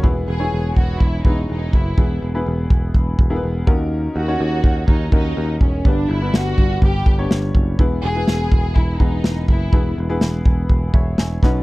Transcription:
<<
  \new Staff \with { instrumentName = "Upright piano" } { \time 4/4 \key e \lydian \tempo 4 = 124 << { r1 | r1 | r1 | r1 |
r1 | r2 r8 <cis'' e''>8 <e'' gis''>4 | } \\ { <b e' gis' b'>8. <b e' gis' cis''>4. r16 <b e' gis' b'>4~ <b e' gis' b'>16 r16 | <b e' gis' b'>8. <b e' gis' b'>4.~ <b e' gis' b'>16 r16 <b e' gis' ais' b'>8. <cis' dis' fis' ais'>8~ | <cis' dis' fis' ais'>8 r16 <cis' dis' fis' cis''>4. r16 <cis' dis' fis' ais'>4~ <cis' dis' fis' ais'>16 r16 | <b d' g' b'>8. <g b d' b'>4.~ <g b d' b'>16 r16 <b d' g' cis''>4 r16 |
<b e' gis' b'>8. <b e' gis' b'>4. r16 <e b gis' b'>4~ <e b gis' b'>16 r16 | <b e' gis' b'>8. <b e' gis' b'>4.~ <b e' gis' b'>16 r4 <cis' dis' fis' b'>8 | } >> }
  \new Staff \with { instrumentName = "Upright piano" } { \clef bass \time 4/4 \key e \lydian e4. r2 r8 | e4. r2 dis8~ | dis4 r2. | g,4. r2 r8 |
e4. r2 r8 | e4. r2 b,8 | }
  \new Staff \with { instrumentName = "Violin section" } { \time 4/4 \key e \lydian r8 gis'4 fis'8 e'8 dis'8 dis'8 e'8~ | e'8 r2. r8 | r8 fis'4. dis'8 dis'4 cis'8 | d'8 e'8 fis'4 g'4 r4 |
r8 gis'4. e'8 dis'4 e'8~ | e'8 r2. r8 | }
  \new Staff \with { instrumentName = "Picked electric bass" } { \clef bass \time 4/4 \key e \lydian e,,8 e,,8 e,,8 e,,8 e,,8 e,,8 e,,8 fis,,8 | e,,8 e,,8 e,,8 e,,8 e,,8 e,,8 e,,8 dis,8~ | dis,8 dis,8 dis,8 dis,8 dis,8 dis,8 dis,8 e,,8 | g,,8 g,,8 g,,8 g,,8 g,,8 g,,8 g,,8 fis,,8 |
e,,8 e,,8 e,,8 e,,8 e,,8 e,,8 e,,8 fis,,8 | e,,8 e,,8 e,,8 e,,8 e,,8 e,,8 e,,8 b,,8 | }
  \new DrumStaff \with { instrumentName = "Drums" } \drummode { \time 4/4 bd4 r8 bd8 bd8 bd8 r8 bd8 | bd4 r8 bd8 bd8 bd8 r8 bd8 | r4 r8 bd8 bd8 bd8 r8 bd8 | bd4 sn8 bd8 bd8 bd8 sn8 bd8 |
bd4 sn8 bd8 bd8 bd8 sn8 bd8 | bd4 sn8 bd8 bd8 bd8 sn8 <bd sn>8 | }
>>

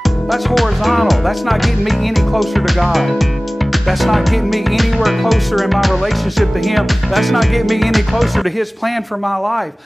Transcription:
<<
  \new Staff \with { instrumentName = "Synth keys" } { \time 4/4 \key b \mixolydian \tempo 4 = 114 <gis dis' e' b'>4 r8 <gis dis' e' b'>16 <gis dis' e' b'>4. r8. | <gis cis' e' b'>4 r8 <gis cis' e' b'>16 <gis cis' e' b'>4. r16 <fis b e' b'>8~ | <fis b e' b'>4 r8 <fis b e' b'>16 <fis b e' b'>4. r8. | <fis b dis' a'>4 r8 <fis b dis' a'>16 <fis b dis' a'>4. r8. | }
  \new Staff \with { instrumentName = "Slap bass" } { \clef bass \time 4/4 \key b \mixolydian e,,8 r16 e,,16 r16 e,,16 e,8 e,8 r16 e,,16 gis,,8 b,,8 | cis,8 r16 cis,16 r16 cis,16 cis8 cis8 r16 cis,16 r16 cis,16 b,,16 a,,16 | b,,8 r16 b,,16 r16 b,,16 b,8 b,8 r16 b,,16 cis,8 a,,8 | b,,8 r16 b,,16 r16 b,,16 b,8 b,8 r16 b,,16 r16 b,,16 a,,16 b,,16 | }
  \new DrumStaff \with { instrumentName = "Drums" } \drummode { \time 4/4 <hh bd>8 hh8 <hc hh bd sn>8 hh8 <hh bd>8 hh8 <hc hh bd sn>8 hh8 | <hh bd>8 hh8 <hc hh bd sn>8 hh8 <hh bd>8 hh8 <hc hh bd sn>8 hh8 | <hh bd>8 hh8 <hc hh bd sn>8 hh8 <hh bd>8 hh8 <hc hh bd sn>8 hh8 | <hh bd>8 hh8 <hc hh bd sn>8 hh8 <hh bd>8 hh8 <hc hh bd sn>8 hh8 | }
>>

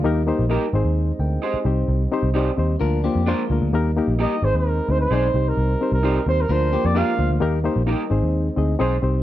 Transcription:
<<
  \new Staff \with { instrumentName = "Flugelhorn" } { \time 4/4 \key aes \lydian \tempo 4 = 130 r1 | r1 | r4 ees''8 c''16 bes'8. c''16 c''4 bes'16~ | bes'8. bes'8. c''16 bes'16 c''8. d''16 f''8. r16 |
r1 | }
  \new Staff \with { instrumentName = "Clean electric guitar" } { \time 4/4 \key aes \lydian r4 <ees' g' bes'>8 r4. <ees' aes' c''>8 r8 | r4 <ees' g' c''>8 r4. <d' f' bes'>8 r8 | r4 <ees' g' bes'>8 r4. <ees' aes' c''>8 r8 | r4 <ees' g' c''>8 r4. <d' f' bes'>8 r8 |
r4 <ees' g' bes'>8 r4. <ees' aes' c''>8 r8 | }
  \new Staff \with { instrumentName = "Reed electric piano" } { \time 4/4 \key aes \lydian << { r2 r8 <bes' g''>8 <g' ees''>4 | r1 | r1 | r1 |
r1 | } \\ { <bes ees' g' bes'>8 <bes ees' g' c''>8 <bes ees' g' bes'>8 <c' ees' aes' c''>4 r4 <c' ees' g' c''>8~ | <c' ees' g' c''>8 <c' ees' g' c''>8 <c' ees' g' d''>8 <c' ees' g' c''>8 <bes d' f' bes'>8 <bes d' f' c''>8 <bes d' f' c''>8 <bes d' f' bes'>8 | <bes ees' g' bes'>8 <bes ees' g' bes'>8 <bes ees' g' bes'>8 <c' ees' aes' ces'' c''>4 <c' ees' aes' c''>8 <c' ees' aes' d''>8 <c' ees' g' c''>8~ | <c' ees' g' c''>8 <c' ees' g' c''>8 <c' ees' g' d''>8 <c' ees' g' c''>8 <bes d' f' bes'>8 <bes d' f' bes'>8 <bes d' f' g'>8 <bes d' f' c''>8 |
<bes ees' g' bes'>8 <bes ees' g' c''>8 <bes ees' g' bes'>8 <c' ees' aes' c''>4 <c' ees' aes' ees''>8 <c' ees' aes' c''>8 <c' ees' g' c''>8 | } >> }
  \new Staff \with { instrumentName = "Clean electric guitar" } { \time 4/4 \key aes \lydian r1 | r2 <d' bes'>8 <bes g'>8 <aes f'>4 | r1 | r2 <d' bes'>8 <bes g'>8 <aes f'>4 |
r1 | }
  \new Staff \with { instrumentName = "Tonewheel organ" } { \time 4/4 \key aes \lydian ees'1~ | ees'2 d'2 | ees'1~ | ees'2 d'2 |
ees'1 | }
  \new Staff \with { instrumentName = "Tonewheel organ" } { \clef bass \time 4/4 \key aes \lydian << { bes4. c'2~ c'8~ | c'2 bes2~ | bes4. c'2~ c'8~ | c'2 bes2~ |
bes4. c'2~ c'8 | } \\ { g4. aes2 g8~ | g2 f2 | g4. aes2 g8~ | g2 f2 |
g4. aes2 g8 | } >> }
  \new Staff \with { instrumentName = "Picked electric bass" } { \clef bass \time 4/4 \key aes \lydian ees,8. bes,,8 r16 aes,,16 ees,8. d,8 r8 c,8 | c,8 r16 c,8. ees,8 d,8. f,8 r16 d,16 d,16 | ees,8. bes,,8 r16 aes,,16 ees,8. d,8 ces,8 c,8 | c,8 r16 c,8. ees,8 d,8. f,8 r16 d,16 d,16 |
ees,8. bes,,8 r16 aes,,16 ees,8. d,8 ces,8 c,8 | }
>>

